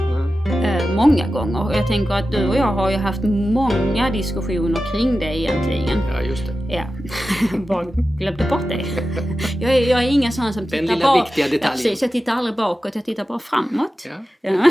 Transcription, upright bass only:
0.00 1.05 D#2 medium
1.08 1.38 F2 soft
1.40 1.69 D2 medium
1.72 3.66 A#1 medium
3.70 5.45 G1 medium
5.49 5.85 D2 medium
5.88 7.89 A#1 medium
7.93 8.36 D2 medium
8.38 13.25 D#2 medium

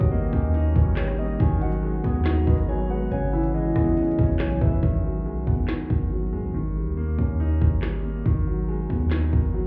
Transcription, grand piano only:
0.00 0.74 D#3 medium
0.00 0.96 G3 medium
0.11 1.17 A#3 loud
0.33 1.40 C#4 medium
0.54 1.40 D#4 loud
0.76 1.38 D#3 medium
0.97 1.40 G3 medium
1.19 1.40 A#3 medium
1.40 2.46 D#3 loud
1.61 2.67 F#3 medium
1.83 2.89 G#3 medium
2.04 3.11 B3 medium
2.26 3.11 D#4 loud
2.47 3.11 D#3 medium
2.69 3.11 F#3 medium
2.90 3.11 G#3 medium
3.11 4.17 C#3 medium
3.33 4.38 E3 medium
3.54 4.60 G#3 medium
3.76 4.83 B3 medium
3.97 4.83 C#4 loud
4.19 4.83 C#3 medium
4.40 4.83 E3 medium
4.61 4.83 G#3 medium
4.83 5.88 D#3 loud
5.04 6.10 F#3 medium
5.26 6.31 G#3 medium
5.47 6.54 B3 medium
5.68 6.54 D#4 medium
5.90 6.53 D#3 medium
6.11 6.54 F#3 medium
6.33 6.54 G#3 medium
6.54 7.60 D#3 medium
6.76 7.81 G3 medium
6.97 8.03 A#3 medium
7.19 8.26 C#4 medium
7.40 8.26 D#4 loud
7.61 8.24 D#3 medium
7.83 8.26 G3 medium
8.04 8.26 A#3 medium
8.26 9.31 D#3 loud
8.47 9.53 F#3 medium
8.69 9.66 G#3 medium
8.90 9.66 B3 medium
9.11 9.66 D#4 medium
9.33 9.66 D#3 medium
9.54 9.66 F#3 medium

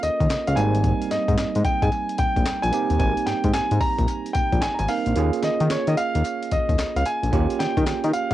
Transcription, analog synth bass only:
0.03 0.10 D#2 medium
0.20 0.28 D#2 medium
0.30 0.37 C#2 soft
0.48 0.55 C#2 medium
0.57 0.94 G#1 loud
1.12 1.18 G#2 soft
1.28 1.36 G#2 loud
1.39 1.46 G#2 medium
1.56 1.64 G#2 loud
1.83 1.90 G#2 medium
2.19 2.26 A#1 medium
2.37 2.44 A#1 loud
2.46 2.53 A#1 medium
2.64 2.71 A#1 medium
2.90 2.98 D#2 loud
3.00 3.14 G#1 loud
3.27 3.34 G#2 soft
3.44 3.52 G#2 loud
3.54 3.61 G#2 medium
3.71 3.79 G#2 loud
3.99 4.07 A#1 loud
4.35 4.42 A#1 soft
4.53 4.61 A#1 loud
4.62 4.69 G#1 soft
4.80 4.88 G#1 loud
5.07 5.15 A#1 medium
5.16 5.31 D#2 loud
5.43 5.50 D#3 medium
5.61 5.69 D#3 loud
5.70 5.77 D#3 soft
5.88 5.96 D#3 loud
6.15 6.23 D#2 loud
6.52 6.59 D#2 soft
6.69 6.77 D#2 medium
6.79 6.86 C#2 soft
6.96 7.04 C#2 loud
7.23 7.31 A#1 medium
7.33 7.47 D#2 loud
7.60 7.67 D#3 soft
7.77 7.85 D#3 loud
7.87 7.94 D#3 medium
8.04 8.12 D#3 loud

